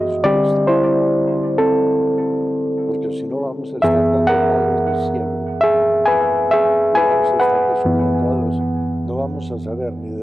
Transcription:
0.00 0.26 F#2 medium
0.00 0.26 E3 soft
0.00 0.26 B3 medium
0.00 0.21 F#4 medium
0.00 0.26 G#4 medium
0.00 0.27 D#5 medium
0.00 0.26 E5 loud
0.24 3.78 D3 medium
0.24 3.78 G3 medium
0.24 1.58 C4 medium
0.24 0.45 G4 medium
0.24 0.44 D5 loud
0.67 1.54 E4 medium
0.67 1.60 C5 medium
1.58 3.34 C4 medium
1.58 3.33 A4 medium
3.82 7.37 F#2 medium
3.82 7.37 E3 soft
3.82 7.37 B3 medium
3.82 4.25 G#4 medium
3.82 4.28 E5 medium
4.27 5.58 A#4 medium
4.27 5.65 F#5 medium
5.61 6.04 G#4 medium
5.61 6.07 E5 loud
6.05 6.49 B4 medium
6.05 6.47 G#5 medium
6.51 6.94 G#4 medium
6.51 6.93 E5 medium
6.95 7.38 B4 medium
6.95 7.41 G#5 medium
7.40 10.05 B4 medium
7.40 10.05 F#5 medium
7.85 10.22 F#2 soft
7.85 10.22 E3 medium
7.85 10.22 B3 medium

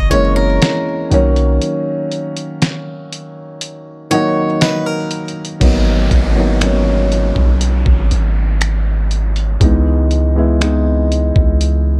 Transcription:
0.00 0.10 F#1 loud
0.10 0.59 F#1 loud
0.10 1.07 E3 medium
0.10 1.07 G#3 medium
0.10 1.08 A#3 medium
0.10 1.08 C#4 loud
0.10 0.35 C#5 medium
0.10 closed hi-hat medium
0.36 1.07 A#4 medium
0.62 snare loud
0.62 closed hi-hat medium
1.10 1.59 B1 loud
1.10 2.71 D#3 medium
1.10 2.71 F#3 medium
1.10 2.72 A#3 medium
1.10 2.72 C#4 loud
1.10 closed hi-hat medium
1.36 closed hi-hat soft
1.62 closed hi-hat medium
2.12 closed hi-hat soft
2.37 closed hi-hat medium
2.62 snare loud
2.62 closed hi-hat medium
3.13 closed hi-hat medium
3.61 closed hi-hat medium
4.10 5.07 D#3 medium
4.10 5.08 F#3 medium
4.10 5.08 A#3 medium
4.10 5.09 D#4 loud
4.10 4.61 C#5 medium
4.10 4.58 F#5 medium
4.10 closed hi-hat medium
4.61 4.86 B4 medium
4.61 5.57 D#5 medium
4.61 snare loud
4.61 closed hi-hat medium
4.86 5.57 A#4 medium
5.11 closed hi-hat medium
5.11 open hi-hat medium
5.28 closed hi-hat medium
5.45 closed hi-hat medium
5.60 6.09 G#1 loud
5.60 6.09 F#3 medium
5.60 6.09 A#3 medium
5.60 6.10 B3 medium
5.60 6.10 D#4 medium
5.60 kick loud
5.60 closed hi-hat medium
5.60 crash medium
5.60 downlifter medium
6.11 7.32 G#1 loud
6.11 kick medium
6.11 closed hi-hat medium
6.35 6.52 F#3 medium
6.35 6.52 A#3 medium
6.35 6.53 B3 medium
6.35 6.53 D#4 medium
6.60 7.89 F#3 medium
6.60 7.90 A#3 medium
6.60 7.90 B3 medium
6.60 7.91 C#4 medium
6.60 finger snap loud
6.60 closed hi-hat medium
7.12 closed hi-hat medium
7.36 7.84 B1 loud
7.36 kick medium
7.61 closed hi-hat medium
7.86 8.10 G#1 loud
7.86 kick medium
8.11 9.57 G#1 loud
8.11 closed hi-hat medium
8.61 finger snap loud
8.61 closed hi-hat medium
9.11 closed hi-hat medium
9.36 closed hi-hat soft
9.60 11.32 C#2 loud
9.60 10.09 E3 medium
9.60 10.09 G#3 medium
9.60 10.10 B3 medium
9.60 10.10 D#4 medium
9.60 kick loud
9.60 closed hi-hat medium
10.11 closed hi-hat medium
10.35 10.52 E3 medium
10.35 10.52 G#3 medium
10.35 10.53 B3 medium
10.35 10.53 E4 medium
10.60 11.89 E3 medium
10.60 11.89 G#3 medium
10.60 11.90 B3 medium
10.60 11.91 D#4 medium
10.60 finger snap loud
10.60 closed hi-hat medium
11.12 closed hi-hat medium
11.36 12.00 C#2 loud
11.36 kick medium
11.61 closed hi-hat medium

